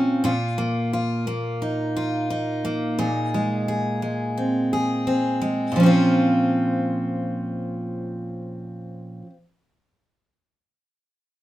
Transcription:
0.00 0.23 A#2 medium
0.00 0.31 C4 medium
0.00 0.31 C#4 medium
0.00 0.24 F4 medium
0.24 2.97 A#2 medium
0.24 0.92 F4 medium
0.58 1.26 A#3 medium
0.93 1.95 F4 medium
1.27 2.63 A#3 soft
1.62 2.30 D#4 soft
1.96 2.99 F4 medium
2.30 4.37 D#4 soft
2.65 3.07 A#3 medium
2.99 5.70 A#2 medium
2.99 3.67 G#4 medium
3.34 4.01 G#3 soft
3.68 4.72 G#4 soft
4.02 5.40 G#3 soft
4.37 5.07 C4 soft
4.73 5.84 G#4 medium
5.07 5.83 C4 soft
5.42 5.79 G#3 soft
5.72 9.22 A#2 medium
5.76 9.26 F3 medium
5.76 9.30 C#4 medium
5.83 9.33 C4 medium
5.83 9.36 F4 medium

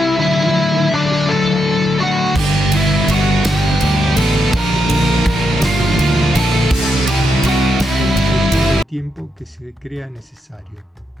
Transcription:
0.00 0.17 C3 medium
0.00 0.17 G3 medium
0.00 0.17 C4 medium
0.00 0.14 E4 medium
0.00 0.16 E4 medium
0.00 0.20 E5 loud
0.18 0.90 D3 loud
0.18 0.57 F#3 loud
0.18 0.55 A3 loud
0.18 0.54 D4 loud
0.18 0.87 E4 medium
0.18 0.94 E5 loud
0.54 0.91 F#3 medium
0.54 0.92 A3 medium
0.54 0.94 D4 medium
0.91 1.30 D3 medium
0.91 1.28 F#3 medium
0.91 1.27 A3 medium
0.91 1.26 D4 medium
0.91 1.27 D4 medium
0.95 1.30 D5 medium
1.27 2.34 D3 medium
1.27 2.02 F#3 medium
1.27 2.00 A3 medium
1.27 1.98 D4 loud
1.27 1.96 A4 medium
1.31 2.03 A5 loud
1.99 2.34 A3 medium
1.99 2.38 D4 medium
1.99 2.34 F#4 medium
2.03 2.35 F#3 medium
2.03 2.39 F#5 medium
2.35 3.00 G1 loud
2.35 3.08 G2 loud
2.35 3.06 D3 loud
2.35 2.74 G3 loud
2.35 2.73 B3 loud
2.35 2.71 D4 loud
2.35 2.70 G4 medium
2.35 kick loud
2.35 crash loud
2.39 2.75 G5 loud
2.71 3.08 G3 medium
2.71 3.09 B3 medium
2.71 3.11 D4 medium
2.71 3.07 E4 medium
2.71 ride medium
2.77 3.12 E5 medium
3.07 3.40 G1 medium
3.07 3.45 D3 medium
3.07 3.45 G3 medium
3.07 3.44 B3 medium
3.07 3.42 D4 medium
3.07 3.43 F#4 medium
3.07 ride medium
3.14 3.47 F#5 medium
3.44 3.77 G1 loud
3.44 4.52 G2 medium
3.44 4.52 D3 medium
3.44 4.19 G3 medium
3.44 4.18 B3 medium
3.44 4.16 D4 loud
3.44 4.13 G4 medium
3.44 snare loud
3.44 ride loud
3.48 4.19 G5 loud
3.81 4.14 D2 loud
3.81 4.51 D3 medium
3.81 4.18 G3 medium
3.81 4.17 B3 medium
3.81 4.15 D4 medium
3.81 ride medium
4.17 4.49 A1 medium
4.17 4.53 G3 medium
4.17 4.52 B3 medium
4.17 4.51 D4 medium
4.17 4.50 A4 medium
4.17 4.55 A5 loud
4.17 ride medium
4.53 4.85 A#1 loud
4.53 5.25 A#2 loud
4.53 5.25 D3 medium
4.53 4.92 F3 loud
4.53 4.91 A#3 loud
4.53 4.89 D4 loud
4.53 5.60 A#4 medium
4.53 kick loud
4.53 ride loud
4.59 5.68 A#5 loud
4.89 5.22 A#1 medium
4.89 5.26 F3 medium
4.89 5.27 A#3 medium
4.89 5.29 D4 medium
4.89 ride medium
5.25 5.58 A#1 medium
5.25 5.65 D3 medium
5.25 5.63 F3 medium
5.25 5.63 A#3 medium
5.25 kick medium
5.25 ride medium
5.30 5.61 D4 medium
5.62 5.94 G1 loud
5.62 6.37 F3 medium
5.62 6.36 A#3 medium
5.62 6.34 D4 medium
5.62 6.32 F4 medium
5.62 snare loud
5.62 ride loud
5.66 6.71 A#2 medium
5.66 6.70 D3 medium
5.66 6.39 F5 medium
5.97 6.30 D2 loud
5.97 6.68 D3 medium
5.97 6.35 F3 medium
5.97 6.34 A#3 medium
5.97 6.33 D4 medium
5.97 ride medium
6.35 6.67 A#1 loud
6.35 6.71 F3 medium
6.35 6.70 A#3 medium
6.35 6.69 D4 medium
6.35 7.04 A4 medium
6.35 ride medium
6.39 7.10 A5 loud
6.70 7.35 C2 loud
6.70 7.43 C3 loud
6.70 7.11 G3 loud
6.70 7.08 C4 loud
6.70 kick loud
6.70 crash loud
6.74 7.07 E4 loud
7.07 7.45 G3 medium
7.07 7.45 C4 medium
7.07 7.46 E4 medium
7.07 7.17 G4 medium
7.07 7.20 G5 medium
7.07 ride medium
7.43 7.75 C2 medium
7.43 7.83 C3 medium
7.43 7.82 G3 medium
7.43 7.81 C4 medium
7.43 7.79 F#4 medium
7.43 ride medium
7.47 7.79 E4 medium
7.47 7.80 F#5 medium
7.80 8.12 C2 loud
7.80 8.56 G3 medium
7.80 8.53 C4 loud
7.80 8.51 E4 loud
7.80 8.82 E4 medium
7.80 8.82 E5 medium
7.80 snare loud
7.80 ride loud
7.84 8.82 C3 medium
8.15 8.48 G1 medium
8.15 8.82 C3 medium
8.15 8.54 G3 medium
8.15 8.52 C4 medium
8.15 8.50 E4 medium
8.15 ride medium
8.51 8.82 F#1 loud
8.51 8.82 C4 medium
8.51 8.82 E4 medium
8.51 ride medium
8.56 8.82 G3 medium

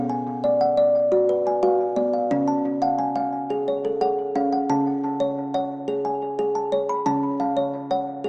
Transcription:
0.00 2.27 B2 medium
0.00 0.27 B3 medium
0.00 0.10 F5 medium
0.10 0.61 G#5 medium
0.44 0.76 D5 medium
0.61 1.12 F#5 medium
0.77 1.12 D5 medium
1.12 1.46 F#4 medium
1.29 1.80 B4 medium
1.47 1.98 G#5 medium
1.63 1.97 F#4 medium
1.63 2.12 F5 medium
1.96 2.31 B3 medium
1.96 2.48 D5 medium
2.13 2.48 F5 medium
2.31 4.65 C#3 medium
2.31 2.65 C#4 medium
2.48 2.99 A5 medium
2.82 3.14 F5 medium
2.82 3.33 F#5 medium
2.99 3.50 G#5 medium
3.16 3.50 F5 medium
3.50 3.84 G#4 medium
3.68 4.18 C#5 medium
3.85 4.35 A4 medium
4.01 4.35 G#4 medium
4.01 4.51 F#5 medium
4.36 4.68 C#4 medium
4.36 4.86 F5 medium
4.53 4.86 F#5 medium
4.69 7.03 C#3 medium
4.69 5.03 C#4 medium
4.69 5.20 A5 medium
5.20 5.53 C#5 medium
5.54 5.88 C#5 medium
5.54 6.05 F#5 medium
5.88 6.22 G#4 medium
6.05 6.56 G#5 medium
6.39 6.73 G#4 medium
6.55 7.05 A5 soft
6.72 7.06 C#5 medium
6.89 7.40 B5 medium
7.06 8.29 C#3 medium
7.06 7.40 C#4 medium
7.06 7.57 A5 medium
7.40 7.91 F5 medium
7.57 7.90 C#5 medium
7.91 8.25 C#5 medium
7.91 8.29 F#5 medium
8.24 8.29 G#4 medium

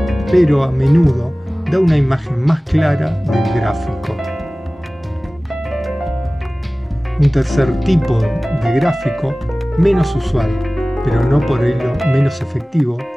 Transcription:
0.00 0.17 C2 medium
0.00 0.16 G#3 medium
0.00 0.17 A#3 medium
0.00 0.17 C#4 medium
0.00 0.17 F4 medium
0.00 0.83 A#4 medium
0.00 0.21 C#5 medium
0.20 1.01 D#2 medium
0.27 0.79 C5 medium
0.83 1.06 A#4 medium
1.03 1.85 F2 medium
1.88 2.41 A2 medium
2.45 muted upright bass stroke soft
2.71 3.53 G2 medium
2.78 3.30 E5 medium
3.28 3.52 G3 medium
3.28 3.53 C#4 medium
3.28 3.53 E4 medium
3.28 3.53 F4 medium
3.33 3.57 G5 medium
3.55 4.37 F2 medium
3.62 4.14 F5 medium
4.19 4.33 E5 medium
4.39 5.21 E2 medium
5.24 6.05 D2 medium
5.50 5.79 E5 medium
5.71 5.74 D5 medium
5.86 6.01 C5 medium
6.01 6.79 F5 medium
6.07 6.88 C2 medium
6.91 7.72 A#1 medium
7.49 7.73 G3 medium
7.49 7.73 C4 medium
7.49 7.73 E4 medium
7.49 7.73 F4 medium
7.74 8.56 A1 medium
8.02 8.31 C5 medium
8.22 8.40 D5 medium
8.44 8.58 E5 medium
8.57 9.40 G1 medium
8.65 8.90 F5 medium
8.85 9.14 E5 medium
9.05 9.23 D5 medium
9.30 9.43 C5 medium
9.41 10.23 A#1 medium
9.49 9.74 A#4 medium
9.72 10.00 A4 medium
9.93 10.09 G4 medium
10.15 10.27 F4 medium
10.26 11.08 F#1 medium
10.36 10.60 E4 medium
10.57 10.84 F4 medium
10.77 10.93 F#4 medium
10.97 11.10 G#4 medium
11.10 11.93 A#1 medium
11.10 11.62 A#3 medium
11.10 11.62 C4 medium
11.10 11.62 C#4 medium
11.10 11.62 E4 medium
11.21 11.44 A#4 medium
11.42 11.69 C5 medium
11.58 11.76 C#5 medium
11.79 11.93 D#5 medium
11.94 12.61 F2 medium
12.01 12.33 E5 medium

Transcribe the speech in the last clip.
pero a menudo da una imagen más clara del gráfico. Un tercer tipo de gráfico, menos usual, pero no por ello menos efectivo,